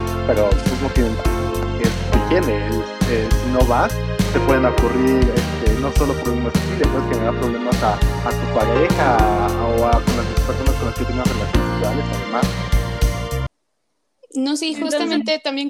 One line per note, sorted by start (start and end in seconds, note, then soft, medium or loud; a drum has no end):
0.00 0.42 F1 medium
0.00 1.21 A3 medium
0.00 1.22 C4 medium
0.00 1.22 F4 medium
0.00 1.23 A4 medium
0.00 2.11 A4 medium
0.00 2.11 C5 medium
0.00 2.10 F5 medium
0.00 4.74 C6 medium
0.07 closed hi-hat medium
0.37 closed hi-hat medium
0.51 kick medium
0.66 0.87 F1 medium
0.66 snare loud
0.66 closed hi-hat medium
0.95 1.17 F1 medium
0.95 kick medium
0.95 closed hi-hat medium
1.24 1.46 F1 medium
1.24 2.13 A3 medium
1.24 2.11 C4 medium
1.24 2.13 F4 medium
1.24 2.14 A4 medium
1.24 kick medium
1.24 closed hi-hat medium
1.54 1.76 G1 medium
1.54 closed hi-hat medium
1.84 2.13 F1 medium
1.84 snare loud
1.84 closed hi-hat medium
2.12 2.77 G#1 medium
2.12 4.44 G#3 medium
2.12 4.44 C4 medium
2.12 4.45 D#4 medium
2.12 4.75 G#4 medium
2.12 3.87 G#4 medium
2.12 4.75 C5 medium
2.12 6.80 D#5 medium
2.12 kick medium
2.12 closed hi-hat medium
2.43 closed hi-hat medium
2.72 closed hi-hat medium
3.01 3.23 G#1 medium
3.01 snare loud
3.01 closed hi-hat medium
3.31 3.52 G#1 medium
3.31 kick medium
3.31 closed hi-hat medium
3.60 3.82 G#1 medium
3.60 kick medium
3.60 closed hi-hat medium
3.90 4.11 A#1 medium
3.90 closed hi-hat medium
4.19 4.50 G#1 medium
4.19 snare loud
4.19 closed hi-hat medium
4.34 4.48 F4 medium
4.34 4.48 A#4 medium
4.49 4.70 D2 medium
4.49 4.63 G4 medium
4.49 4.63 C5 medium
4.49 closed hi-hat medium
4.63 4.92 A#4 soft
4.63 4.91 D#5 medium
4.77 5.20 D#2 medium
4.77 6.79 G3 medium
4.77 6.80 A#3 medium
4.77 6.80 D#4 medium
4.77 6.82 G4 medium
4.77 6.81 G4 medium
4.77 6.82 A#4 medium
4.77 6.82 A#5 medium
4.77 kick loud
4.77 closed hi-hat medium
5.07 closed hi-hat medium
5.22 kick medium
5.37 5.58 D#2 medium
5.37 snare loud
5.37 closed hi-hat medium
5.66 5.88 D2 medium
5.66 kick medium
5.66 closed hi-hat medium
5.95 6.17 D#2 medium
5.95 kick medium
5.95 closed hi-hat medium
6.25 6.46 D2 medium
6.25 closed hi-hat medium
6.55 6.76 D#2 medium
6.55 snare loud
6.55 closed hi-hat medium
6.83 7.47 A#1 medium
6.83 9.15 G#3 medium
6.83 9.15 A#3 medium
6.83 8.57 D4 medium
6.83 8.57 F4 medium
6.83 9.17 G#4 medium
6.83 9.17 D5 medium
6.83 13.47 F5 medium
6.83 9.17 A#5 medium
6.83 kick loud
6.83 closed hi-hat medium
7.13 closed hi-hat medium
7.42 closed hi-hat medium
7.72 7.93 A#1 medium
7.72 snare loud
7.72 closed hi-hat medium
8.01 8.23 A#1 medium
8.01 kick medium
8.01 closed hi-hat medium
8.31 8.52 A#1 medium
8.31 closed hi-hat medium
8.60 8.82 C2 medium
8.60 8.75 G#4 medium
8.60 8.74 D5 medium
8.60 closed hi-hat medium
8.75 8.89 G4 medium
8.75 8.89 C5 medium
8.90 9.11 A#1 medium
8.90 9.04 F4 medium
8.90 9.04 A#4 medium
8.90 snare loud
8.90 closed hi-hat medium
9.05 9.33 D4 medium
9.05 9.33 G#4 medium
9.18 9.83 F1 medium
9.18 11.50 F3 medium
9.18 11.50 A3 medium
9.18 11.51 C4 medium
9.18 11.51 F4 medium
9.18 11.52 A4 medium
9.18 11.52 C5 medium
9.18 13.47 C6 medium
9.18 kick loud
9.18 closed hi-hat medium
9.48 closed hi-hat medium
9.78 closed hi-hat medium
9.93 kick medium
10.07 10.29 F1 medium
10.07 snare loud
10.07 closed hi-hat medium
10.37 10.58 F1 medium
10.37 kick medium
10.37 closed hi-hat medium
10.66 10.88 F1 medium
10.66 kick medium
10.66 closed hi-hat medium
10.96 11.17 G1 medium
10.96 closed hi-hat medium
11.25 11.46 F1 medium
11.25 snare loud
11.25 closed hi-hat medium
11.53 12.18 A#1 medium
11.53 13.47 F3 medium
11.53 13.47 A#3 medium
11.53 13.47 C4 medium
11.53 13.47 D4 medium
11.53 13.47 A#4 medium
11.53 13.47 D5 medium
11.53 kick loud
11.53 closed hi-hat medium
11.84 closed hi-hat medium
12.13 closed hi-hat medium
12.43 12.64 A#1 medium
12.43 snare loud
12.43 closed hi-hat medium
12.72 12.93 A#1 medium
12.72 kick medium
12.72 closed hi-hat medium
13.01 13.23 A#1 medium
13.01 kick medium
13.01 closed hi-hat medium
13.31 13.47 C2 medium
13.31 closed hi-hat medium